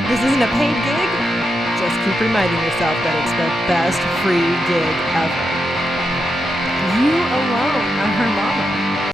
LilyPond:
\new Staff \with { instrumentName = "Distorted electric guitar" } { \clef bass \time 4/4 \key bes \mixolydian \tempo 4 = 132 <bes, f bes>8 <bes, f bes>8 <bes, f bes>8 <bes, f bes>8 <bes, f bes>8 <bes, f bes>8 <bes, f bes>8 <bes, f bes>8 | <bes, f bes>8 <bes, f bes>8 <bes, f bes>8 <bes, f bes>8 <bes, f bes>8 <bes, f bes>8 <bes, f bes>8 <bes, f bes>8 | <f, c f>8 <f, c f>8 <f, c f>8 <f, c f>8 <f, c f>8 <f, c f>8 <f, c f>8 <f, c f>8 | <f, c f>8 <f, c f>8 <f, c f>8 <f, c f>8 <f, c f>8 <f, c f>8 <f, c f>8 <f, c f>8 |
<g, d g>8 <g, d g>8 <g, d g>8 <g, d g>8 <g, d g>8 <g, d g>8 <g, d g>8 <g, d g>8 | }